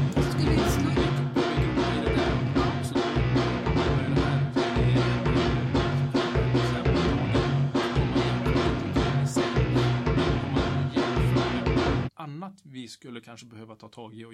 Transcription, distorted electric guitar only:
0.07 muted distorted electric guitar stroke
0.16 F#2 C#3
0.26 muted distorted electric guitar stroke
0.35 F#2 C#3
0.45 B2 F#3
0.55 C#3 G#3
0.66 F#2 C#3
0.76 F#3 C#4
0.85 F#2 C#3
0.95 F#2 C#3
1.06 F#2 C#3
1.57 B2 F#3 B3
1.97 muted distorted electric guitar stroke
2.06 E3 B3 E4
2.26 F#2 C#3
2.35 F#2 C#3
2.45 F#2 C#3
2.55 F#2 C#3
2.66 F#2 C#3
3.16 B2 F#3 B3
3.56 muted distorted electric guitar stroke
3.66 E3 B3 E4
3.86 F#2 C#3
3.98 F#2 C#3
4.08 F#2 C#3
4.17 F#2 C#3
4.27 F#2 C#3
4.76 B2 F#3 B3
5.16 muted distorted electric guitar stroke
5.25 E3 B3 E4
5.45 F#2 C#3
5.56 F#2 C#3
5.66 F#2 C#3
5.76 F#2 C#3
5.87 F#2 C#3
6.36 B2 F#3 B3
6.76 muted distorted electric guitar stroke
6.85 B2 F#3
6.96 E3 B3
7.07 F#3 C#4
7.17 F#2 C#3
7.26 A2 E3
7.35 F#2 C#3
7.46 F#2 C#3
7.96 B2 F#3 B3
8.36 muted distorted electric guitar stroke
8.46 E3 B3 E4
8.67 F#2 C#3
8.76 F#2 C#3
8.86 F#2 C#3
8.97 F#2 C#3
9.06 F#2 C#3
9.56 B2 F#3 B3
9.95 muted distorted electric guitar stroke
10.06 E3 B3 E4
10.25 F#2 C#3
10.36 F#2 C#3
10.47 F#2 C#3
10.56 F#2 C#3
10.67 F#2 C#3
11.16 B2 F#3 B3
11.56 muted distorted electric guitar stroke
11.66 E3 B3 E4
11.86 F#2 C#3
11.96 F#2 C#3
12.05 F#2 C#3

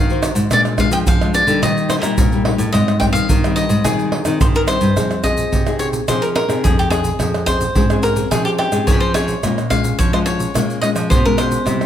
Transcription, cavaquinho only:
Already playing: F5
0.53 D5
0.80 F5
0.93 G5
1.08 F5
1.34 D5
1.63 D#5
1.90 C5
2.02 A#4
2.72 D#5
3.00 G5
3.13 F5
3.56 D#5
3.84 G#4
4.41 C5
4.56 A#4
4.68 C5
5.24 D#5
5.79 C#5
6.08 C5
6.22 A#4
6.36 A#4
6.64 G#4
6.79 G4
6.90 G#4
7.46 C5
8.03 A#4
8.31 G#4
8.45 G4
8.58 G4
8.87 C#5
9.00 C5
9.14 C#5
9.70 F5
9.99 C#5
10.13 C5
10.26 C#5
10.81 D#5
11.10 C5
11.25 A#4
11.38 C5

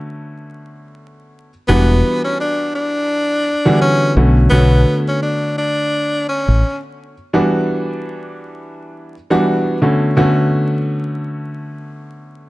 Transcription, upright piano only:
Already playing: D3 A3 B3 C#4 F#4
1.69 E3 G3 B3 D4 F#4
3.65 D3 E3 G3 B3 F#4
4.17 D3 A3 B3 C#4 F#4
4.52 D3 A3 B3 F#4 C#5
7.33 E3 G3 B3 D4 F#4
9.30 E3 G3 B3 D4 F#4
9.82 D3 A3 B3 C#4 F#4
10.17 D3 A3 B3 C#4 F#4

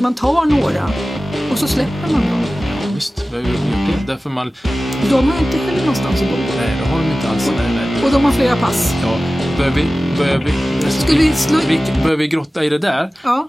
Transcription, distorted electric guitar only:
0.50 A#2 F3
0.60 G2 D3
0.69 G2 D3
0.87 C3 G3 C4
1.15 G2 D3
1.31 G2 D3 G3
1.49 G2 D3
1.60 G2 D3
1.69 G2 D3
1.78 muted distorted electric guitar stroke
1.87 G2 D3
2.05 G2 D3
2.13 A#2 F3 A#3
2.41 G2 D3
2.60 G2 D3 G3
2.80 muted distorted electric guitar stroke
3.44 A#2 F3
3.54 G2 D3
3.62 G2 D3
3.70 G3 D4 G4
4.65 C3 G3
4.70 C4
6.11 C3 G3
6.16 C4
7.58 A#2 F3
7.63 A#3
8.83 F2 C3
8.88 F3
10.47 C3 G3
10.52 C4
11.95 C3 G3
12.00 C4

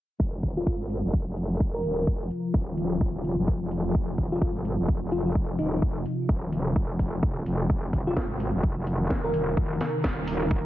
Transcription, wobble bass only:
0.20 F1
0.43 D#1
0.67 G#1
1.04 F1
1.28 F1
1.60 F1
1.84 D#1
2.07 F1
2.54 D#1
3.01 D#1
3.39 F#1
3.62 F1
3.95 F1
4.18 D#1
4.42 G#1
4.79 F1
5.03 F1
5.35 F1
5.59 D#1
5.82 F1
6.29 D#1
6.76 F1
6.99 F1
7.46 F1
7.70 F1
7.93 D#1
8.17 G#1
8.54 F1
8.78 F1
9.10 F1
9.34 D#1
9.57 F1
10.04 D#1
10.51 D#1

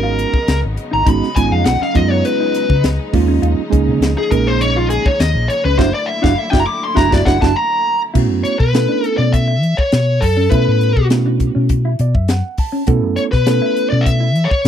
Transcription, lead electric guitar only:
Already playing: A#4
0.93 A#5
1.09 B5
1.35 G#5
1.52 F5
1.66 F#5
1.83 F5
1.95 D#5
2.11 C#5
2.25 B4
4.18 G#4
4.32 A#4
4.47 C5
4.61 C#5
4.77 F4
4.90 G#4
5.06 C#5
5.20 D#5
5.48 C#5
5.65 B4
5.79 C5
5.94 D5
6.06 E5
6.24 F5
6.38 E5
6.50 G5
6.60 A#5
6.67 D6
6.84 C6
6.97 A#5
7.13 D5
7.25 F#5
7.42 A5
7.56 A#5
8.44 C#5
8.59 B4
9.06 A4
9.18 D5
9.33 E5
9.77 C#5
10.20 A4
10.50 B4
13.16 C#5
13.32 B4
13.90 D5
14.01 E5
14.45 C#5

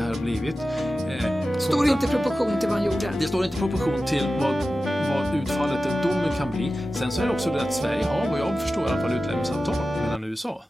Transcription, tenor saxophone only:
Already playing: A#3
0.58 D#4
1.23 D#4
1.45 B3
1.87 C#4
2.08 D4
2.30 E4
3.79 B3
4.01 C4
4.42 D4
4.63 C4
4.86 D4
5.50 D4
7.19 B3
7.41 C4
7.83 D4
8.27 E4
8.90 E4
9.32 C4
9.54 D4

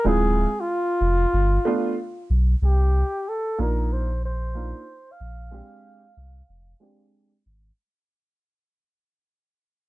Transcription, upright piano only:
0.04 G#3 C4 E4 F4
1.65 A3 B3 D4 F4
3.58 A#3 D4 D#4 F4
4.55 A#3 D4 D#4 F4
5.51 G#3 C4 D4 G4
6.80 G#3 C4 D4 G4

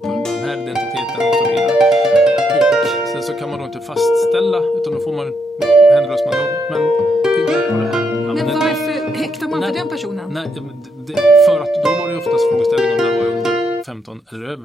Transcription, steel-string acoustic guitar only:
Already playing: G3 A#3 A#4
0.03 G2 D4
0.25 F4
0.73 G2
1.17 A#4
1.43 G2
2.12 G2
2.83 G2 F4
3.52 G2
3.96 A#4
4.22 G2
4.92 G2
5.60 G2 F4
6.30 G2
6.75 A#4
6.99 G2
7.68 A2
8.11 A#2
8.39 C3 D#4
9.07 C3
9.51 A#4
9.77 C3
10.45 C3
11.14 G2 F4
11.83 G2
12.26 A#4
12.51 G2
13.20 G2

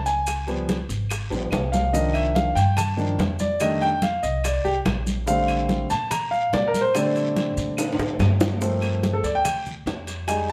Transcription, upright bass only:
Already playing: C#2
0.89 G#1
1.31 A#1
1.52 C2
2.56 G2
3.18 F2
4.23 C2
4.65 C2
4.86 A#1
5.91 A#2
6.54 A#2
7.57 A#2
7.98 A2
8.19 G2
9.23 D2
9.86 F2

